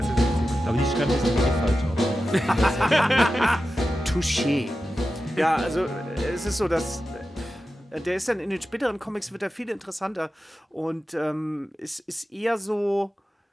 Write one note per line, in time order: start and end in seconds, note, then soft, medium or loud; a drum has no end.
0.00 1.05 G#5 loud
0.00 snare soft
0.16 0.62 G3 medium
0.16 0.61 C#4 medium
0.16 0.62 F4 medium
0.16 kick loud
0.16 snare loud
0.16 closed hi-hat loud
0.31 0.42 D#2 medium
0.47 0.58 C#2 medium
0.47 closed hi-hat medium
0.61 0.72 F2 medium
0.76 0.87 C#2 loud
0.76 1.02 F2 medium
0.76 1.22 C#4 medium
0.76 1.22 F4 medium
0.76 0.92 F4 medium
0.76 0.92 G#4 loud
0.76 1.23 G#4 loud
0.76 0.92 C#5 medium
0.94 snare medium
1.06 1.17 C2 medium
1.06 1.32 D#2 medium
1.06 snare loud
1.22 1.33 A#1 loud
1.22 snare loud
1.36 1.59 D#2 loud
1.36 1.80 D#2 loud
1.36 1.81 A#3 loud
1.36 1.81 D#4 loud
1.36 1.82 G4 loud
1.36 1.44 C#5 loud
1.36 kick loud
1.36 snare loud
1.36 closed hi-hat medium
1.44 1.85 D#5 loud
1.67 kick loud
1.67 closed hi-hat medium
1.82 1.93 D#2 medium
1.97 2.30 G2 loud
1.97 2.19 A#3 medium
1.97 2.19 D#4 medium
1.97 2.12 G4 medium
1.97 2.20 G4 medium
1.97 2.12 A#4 medium
1.97 2.20 C#5 loud
1.97 2.12 D#5 loud
1.97 snare loud
1.97 closed hi-hat loud
2.26 2.49 A#3 medium
2.26 2.49 D#4 medium
2.26 2.50 G4 medium
2.26 2.50 D#5 medium
2.26 closed hi-hat medium
2.42 2.53 G2 medium
2.42 snare soft
2.57 2.79 A#1 medium
2.57 3.02 A#3 loud
2.57 3.02 D#4 medium
2.57 3.02 G4 medium
2.57 2.64 C#5 medium
2.57 kick loud
2.57 snare loud
2.57 closed hi-hat medium
2.65 3.06 D#5 loud
2.86 3.18 D#3 medium
2.86 closed hi-hat medium
3.17 3.39 F2 medium
3.17 3.42 F2 medium
3.17 3.62 A#3 loud
3.17 3.62 D#4 medium
3.17 3.31 G4 medium
3.17 3.63 G4 medium
3.17 3.32 A#4 medium
3.17 3.32 D#5 medium
3.17 3.63 D#5 loud
3.17 snare loud
3.17 closed hi-hat medium
3.46 3.72 D#2 medium
3.46 3.68 E2 medium
3.46 closed hi-hat medium
3.77 3.99 D#2 loud
3.77 4.20 D#2 loud
3.77 4.22 A#3 loud
3.77 4.22 D#4 loud
3.77 4.22 G4 loud
3.77 4.23 D#5 loud
3.77 kick loud
3.77 snare loud
3.77 closed hi-hat loud
4.07 kick loud
4.07 closed hi-hat medium
4.21 4.32 D#2 loud
4.36 4.70 G2 medium
4.36 4.59 A#3 loud
4.36 4.59 D#4 medium
4.36 4.59 G4 medium
4.36 4.51 G4 medium
4.36 4.52 A#4 medium
4.36 4.60 D#5 loud
4.36 4.52 D#5 loud
4.36 snare loud
4.36 closed hi-hat medium
4.67 4.89 A#3 medium
4.67 4.90 D#4 medium
4.67 4.90 G4 medium
4.67 4.90 C#5 medium
4.67 closed hi-hat medium
4.81 4.92 G2 medium
4.81 snare soft
4.97 5.19 A#1 loud
4.97 5.42 A#3 loud
4.97 5.42 D#4 medium
4.97 5.42 G4 medium
4.97 5.05 C#5 medium
4.97 kick loud
4.97 snare loud
4.97 closed hi-hat medium
5.05 5.31 D#5 loud
5.26 5.48 D#3 medium
5.26 closed hi-hat medium
5.42 5.56 G5 medium
5.56 5.78 A#1 loud
5.56 5.81 F2 medium
5.56 5.71 G4 medium
5.56 5.72 A#4 medium
5.56 5.72 D#5 medium
5.56 5.71 F5 medium
5.56 snare loud
5.56 closed hi-hat medium
5.72 6.00 D#5 medium
5.86 6.11 D#2 medium
5.86 6.31 C#3 loud
5.86 6.58 C#4 loud
5.86 6.59 F4 medium
5.86 6.59 G#4 medium
5.86 6.60 F5 loud
5.86 closed hi-hat medium
6.16 6.59 G#2 loud
6.16 kick loud
6.16 snare loud
6.16 closed hi-hat loud
6.46 kick loud
6.46 closed hi-hat medium
6.62 6.73 C#2 medium
6.76 7.10 C#2 medium
6.76 6.99 C#4 medium
6.76 6.91 F4 medium
6.76 6.99 F4 medium
6.76 6.92 G#4 medium
6.76 7.00 G#4 medium
6.76 6.92 C#5 loud
6.76 7.00 F5 loud
6.76 snare loud
6.76 closed hi-hat medium
7.05 7.29 C#4 medium
7.05 7.29 F4 medium
7.05 7.29 G#4 medium
7.05 7.30 F5 medium
7.05 closed hi-hat medium
7.21 7.32 F2 medium
7.21 snare soft
7.35 7.59 G#1 medium
7.35 7.81 C#4 medium
7.35 7.81 F4 medium
7.35 7.81 G#4 medium
7.35 7.43 D#5 medium
7.35 kick loud
7.35 snare loud
7.35 closed hi-hat medium
7.43 7.85 F5 loud
7.66 7.89 C#3 loud
7.66 closed hi-hat medium
7.96 8.19 D#2 loud
7.96 8.21 F2 medium
7.96 8.41 C#4 loud
7.96 8.11 F4 medium
7.96 8.42 F4 medium
7.96 8.42 G#4 medium
7.96 8.12 G#4 medium
7.96 8.12 C#5 medium
7.96 8.42 G#5 loud
7.96 snare medium
7.96 closed hi-hat medium
8.26 8.49 D2 medium
8.26 8.51 D#2 medium
8.26 closed hi-hat medium
8.56 8.79 C#2 loud
8.56 8.99 G#2 loud
8.56 9.01 C#4 loud
8.56 9.01 F4 loud
8.56 9.02 G#4 loud
8.56 9.02 F5 loud
8.56 kick loud
8.56 snare loud
8.56 closed hi-hat medium
8.86 kick loud
8.86 closed hi-hat medium
9.02 9.13 C#2 medium
9.15 9.38 C#4 medium
9.15 9.39 F4 medium
9.15 9.31 F4 medium
9.15 9.39 G#4 medium
9.15 9.32 G#4 medium
9.15 9.39 F5 medium
9.15 snare loud
9.15 closed hi-hat medium
9.19 9.32 C#5 medium
9.46 9.69 C#4 medium
9.46 9.69 F4 medium
9.46 9.70 G#4 medium
9.46 9.70 F5 medium
9.46 closed hi-hat medium
9.61 9.73 F2 medium
9.61 snare soft
9.75 9.99 G#2 medium
9.75 10.21 C#4 medium
9.75 10.21 F4 medium
9.75 10.22 G#4 medium
9.75 9.84 E5 medium
9.75 kick loud
9.75 snare loud
9.75 closed hi-hat loud
9.84 10.25 F5 loud
10.07 10.29 C3 medium
10.07 kick loud
10.07 closed hi-hat medium
10.36 10.59 D#2 medium
10.36 10.62 F2 medium
10.36 10.81 C#4 medium
10.36 10.82 F4 medium
10.36 10.51 F4 medium
10.36 10.82 G#4 medium
10.36 10.52 G#4 medium
10.36 10.52 C#5 medium
10.36 10.82 F5 loud
10.36 snare medium
10.52 snare medium
10.66 10.89 D2 medium
10.66 10.91 G#2 medium
10.66 snare medium
10.82 snare medium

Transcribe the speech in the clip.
hättest du den Witz nicht Aber verstanden. die schreiben das doch eh falsch auf. Also die kriegen das ja gar nicht. Touché. Ja, also äh, es ist so, dass äh, der ist dann in den späteren Comics wird er viel interessanter und ähm, ist, ist eher so